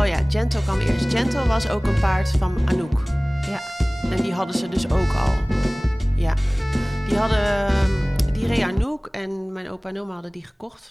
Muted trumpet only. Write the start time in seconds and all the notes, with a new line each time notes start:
Already playing: B4
0.74 B4
1.27 B4
1.84 C#5
3.08 F5
4.92 A4
5.50 A4
6.60 A4
7.11 A4
7.69 B4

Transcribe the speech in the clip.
Oh ja, Gentle kwam eerst. Gentle was ook een paard van Anouk. Ja. En die hadden ze dus ook al. Ja. Die hadden... ehm, Die reed Anouk en mijn opa en oma hadden die gekocht...